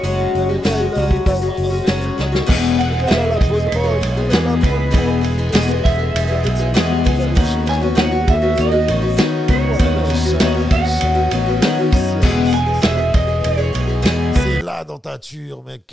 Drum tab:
CC |----------------|x---------------|----------------|----------------|
RD |----------------|--x-x-x-x-x-x-x-|x-x-x-x-x-x-x-x-|x-x-x-x-x-x-x-x-|
HH |o-o-o-o-o-o-o---|----------------|----------------|----------------|
SD |----o-------o-oo|----o-------o---|----o-------o---|----o-------o---|
BD |-------oo-------|o-----o-------o-|o-----o-------o-|o-----o-------o-|

CC |----------------|x---------------|
RD |x-x-x-x-x-x-x-x-|--x-x-x-x-x-x-x-|
HH |----------------|----------------|
SD |----o-------o---|----o-------o---|
BD |o-----o-------o-|o-----o-------o-|